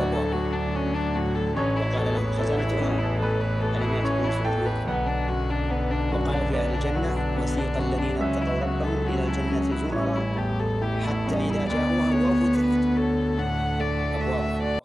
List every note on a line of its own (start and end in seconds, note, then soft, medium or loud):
0.00 1.58 D2 medium
0.00 1.59 D2 medium
0.00 1.16 A2 medium
0.00 1.53 F#3 medium
0.00 0.33 D4 medium
0.00 0.75 D4 medium
0.00 0.14 F#4 medium
0.00 0.75 F#4 medium
0.00 0.12 A4 medium
0.00 1.52 D5 loud
0.00 1.59 E5 loud
0.13 0.34 A4 medium
0.13 0.54 A4 medium
0.32 0.99 A3 medium
0.32 0.95 D4 medium
0.32 0.55 F#4 medium
0.53 0.77 D4 medium
0.53 1.36 A4 medium
0.75 0.96 C#4 medium
0.75 1.41 D4 medium
0.75 1.61 F#4 medium
0.95 1.17 D4 medium
0.95 1.60 D4 loud
1.15 1.57 A2 medium
1.15 1.37 F#4 medium
1.35 1.56 A4 medium
1.56 3.18 A1 medium
1.56 4.89 A1 medium
1.56 4.84 E3 medium
1.56 1.78 C#4 medium
1.56 2.40 A4 medium
1.56 3.18 C#5 loud
1.77 1.98 E4 medium
1.77 3.43 E5 medium
1.97 2.64 E2 medium
1.97 2.18 A4 medium
2.17 2.39 B4 medium
2.17 2.60 C#5 medium
2.38 3.06 E4 medium
2.38 2.60 A4 medium
2.38 3.02 A4 medium
2.58 2.80 E4 medium
2.58 3.23 C#5 medium
2.78 3.47 E2 medium
2.78 3.00 C#4 medium
2.98 3.19 E4 medium
3.03 3.63 A4 medium
3.20 4.84 A1 medium
3.20 3.42 A4 medium
3.20 4.01 B4 medium
3.25 4.05 C#5 medium
3.40 3.62 B4 medium
3.45 3.84 E5 medium
3.61 4.29 A3 medium
3.61 3.83 A4 medium
3.61 4.25 A4 medium
3.81 4.05 E4 medium
3.86 4.67 E5 medium
4.03 4.26 C#4 medium
4.03 4.71 E4 medium
4.03 4.43 C#5 medium
4.03 4.92 C#5 medium
4.24 4.47 E4 medium
4.24 4.91 A4 medium
4.45 4.88 E2 medium
4.45 4.67 A4 medium
4.45 4.84 G5 loud
4.45 4.92 A5 medium
4.66 4.87 B4 medium
4.66 4.92 E5 medium
4.87 6.49 B1 medium
4.87 8.21 B1 medium
4.87 8.17 D3 medium
4.87 5.08 B3 medium
4.87 5.71 B4 medium
4.87 6.50 F#5 medium
5.07 5.30 D4 medium
5.11 6.75 F#5 medium
5.28 5.95 F#2 medium
5.28 5.52 F#4 medium
5.50 5.72 D4 medium
5.50 5.92 D5 medium
5.70 5.93 B3 medium
5.70 6.37 D4 medium
5.70 6.33 B4 medium
5.91 6.13 D4 medium
5.91 6.55 D5 medium
6.11 6.78 F#2 medium
6.11 6.34 F#4 medium
6.32 6.53 D4 medium
6.32 6.95 B4 medium
6.52 8.16 B1 medium
6.52 6.75 B3 medium
6.52 8.17 D5 medium
6.52 7.37 D5 medium
6.74 6.97 D4 medium
6.74 7.17 F#5 medium
6.96 7.62 F#3 soft
6.96 7.18 F#4 medium
6.96 7.58 B4 medium
7.16 7.38 D4 medium
7.16 8.01 F#5 medium
7.36 7.60 B3 medium
7.36 8.04 D4 medium
7.36 8.25 D5 medium
7.58 7.81 D4 medium
7.58 8.25 B4 medium
7.78 8.20 F#2 medium
7.78 8.00 F#4 medium
7.78 8.25 B5 medium
7.98 8.19 D4 medium
7.98 9.97 F#5 medium
8.19 9.88 C#2 medium
8.19 9.94 C#2 medium
8.19 9.94 F#3 medium
8.19 8.43 C#4 medium
8.19 9.06 F#4 medium
8.19 9.89 E5 medium
8.42 8.63 E4 medium
8.42 12.33 C#6 medium
8.62 9.31 C#3 soft
8.62 8.85 F#4 medium
8.83 9.08 A4 medium
8.83 9.27 A4 medium
9.05 9.75 C#4 soft
9.05 9.30 F#4 medium
9.05 9.70 F#4 medium
9.28 9.51 E4 medium
9.28 10.35 A4 medium
9.48 9.92 C#3 soft
9.48 9.73 C#4 medium
9.71 9.93 E4 soft
9.71 9.97 F#4 medium
9.90 11.64 A1 medium
9.90 11.69 A1 medium
9.90 10.73 G3 medium
9.90 10.17 C#4 medium
9.90 10.77 C#5 medium
10.14 10.40 E4 medium
10.14 10.59 E5 medium
10.36 11.07 E2 soft
10.36 10.61 G4 medium
10.36 11.03 A4 medium
10.60 10.83 A4 soft
10.60 11.48 E5 medium
10.81 11.30 A3 medium
10.81 11.52 E4 medium
10.81 11.05 G4 medium
11.04 11.29 E4 medium
11.04 12.75 A4 medium
11.26 11.69 E2 soft
11.26 11.70 G3 medium
11.26 11.51 C#4 medium
11.26 11.73 G5 medium
11.49 11.68 E4 medium
11.49 11.73 E5 soft
11.69 14.79 D2 medium
11.69 13.33 D2 medium
11.69 13.39 B3 loud
11.69 12.55 D4 medium
11.69 12.13 D5 medium
12.12 12.79 A3 soft
12.12 14.63 F#4 medium
12.12 12.56 C#5 medium
12.55 13.37 D4 medium
12.55 13.21 F#4 medium
12.55 12.98 B4 medium
12.77 12.95 A4 medium
12.96 13.40 A4 medium
12.96 13.16 A4 medium
12.96 13.62 C#5 medium
13.17 13.79 A4 medium
13.38 14.04 A2 medium
13.38 14.79 A3 medium
13.38 14.21 D4 medium
13.38 13.81 F#5 medium
13.80 14.46 A3 soft
13.80 14.00 A4 medium
13.80 14.22 D5 medium
14.01 14.79 A4 medium
14.21 14.79 D4 medium
14.21 14.79 F#4 medium
14.21 14.62 E5 medium
14.62 14.79 F#4 medium
14.62 14.79 D5 medium